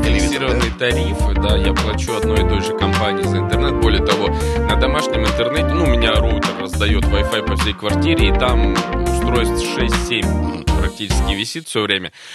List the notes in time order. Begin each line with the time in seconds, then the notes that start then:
Already playing: D4
0.03 C2 G3 C4 D4 F4 A4, kick, closed hi-hat
0.10 A#4
0.33 muted clean electric guitar stroke, closed hi-hat
0.48 C2 D4
0.61 snare, clap, closed hi-hat
0.90 D#2 G3 A#3 C4 D4 D#4 A#4, open hi-hat
1.19 kick, closed hi-hat
1.35 D2 G3 A#3 D4 D#4 A#4
1.49 D#2, muted clean electric guitar stroke, kick, closed hi-hat
1.64 C2 D4, closed hi-hat
1.78 D2, snare, clap, closed hi-hat
1.94 D#2 C4
2.07 A4, muted clean electric guitar stroke, open hi-hat
2.22 D2 A#3, closed hi-hat
2.36 F2 G3 C4 E4 F4 A4, kick, closed hi-hat
2.66 muted clean electric guitar stroke, closed hi-hat
2.81 F2 D4 G4
2.94 snare, clap, closed hi-hat
3.23 G2 G3 C4 E4 F4 A4, closed hi-hat
3.52 A#1 A#3 D4 F4 A4 D5, kick, closed hi-hat
3.68 A#3 D4 F4 A4 D5
3.82 D2, muted clean electric guitar stroke, kick, closed hi-hat
3.98 D4 A4
4.11 snare, clap, closed hi-hat
4.27 D2 C4
4.40 D2 A#4, muted clean electric guitar stroke, open hi-hat
4.56 C#2 A#3
4.69 C2 A#3 C4 D4 F4 G4 C5, kick, closed hi-hat
4.86 C5
4.99 muted clean electric guitar stroke, closed hi-hat
5.14 C2 D4
5.27 D5, snare, clap, closed hi-hat
5.56 D#2 A#3 C4 D4 D#4 G4 D5, closed hi-hat
5.86 kick, closed hi-hat
6.02 A#3 D4 D#4 G4 D5
6.15 D2, muted clean electric guitar stroke, kick, closed hi-hat
6.31 D4
6.44 snare, clap, closed hi-hat
6.60 C4
6.73 D#2, muted clean electric guitar stroke, open hi-hat
6.89 A#3, kick
7.02 D2 A3 C4 D4 F4 C5, kick, closed hi-hat
7.32 muted clean electric guitar stroke, closed hi-hat
7.47 D2 C4
7.60 snare, clap, closed hi-hat
7.89 F2 A3 C4 D4 F4 C5, closed hi-hat
8.06 E4
8.19 G1 G3 A#3 D4 F4 G4 A#4, kick, closed hi-hat
8.34 G3 A#3 D4 F4 A#4
8.48 A1 F4, muted clean electric guitar stroke, kick, closed hi-hat
8.64 D4
8.77 snare, clap, closed hi-hat
8.93 A1 C4
9.06 C2, muted clean electric guitar stroke, open hi-hat
9.22 B1 A#3
9.35 A#1 G#3 A#3 D4 F4 A4, kick, closed hi-hat
9.43 A#4
9.64 muted clean electric guitar stroke, closed hi-hat
9.80 A#1 G#3
9.93 snare, clap, closed hi-hat
10.22 D#2 G3 A#3 D4 D#4 A#4, open hi-hat
10.67 D#2 G3 A#3 D4 D#4 A#4, kick, snare, crash
11.10 C2 G3 C4 D4 F4 A#4, kick, snare, crash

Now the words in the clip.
телевизор, фиксированный да? тариф, да, я плачу одной и той же компании за интернет. Более того, на домашнем интернете, ну, у меня роутер раздает Wi-Fi по всей квартире, и там устройств 6-7 практически висит все время.